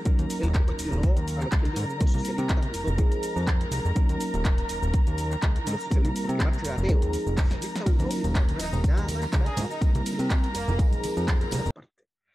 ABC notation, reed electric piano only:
X:1
M:4/4
L:1/8
Q:"Swing 16ths" 1/4=123
K:Ebdor
V:1 name="Reed electric piano"
[G,B,DEB]8 | [=G,B,C=EB]4 [F,A,C_EA]4 | [G,B,DEB]8 | [=G,B,C=EB]4 [F,A,C_EA]4 |
[G,B,DEB]8 | [=G,B,C=EB]4 [F,A,C_EA]4 |]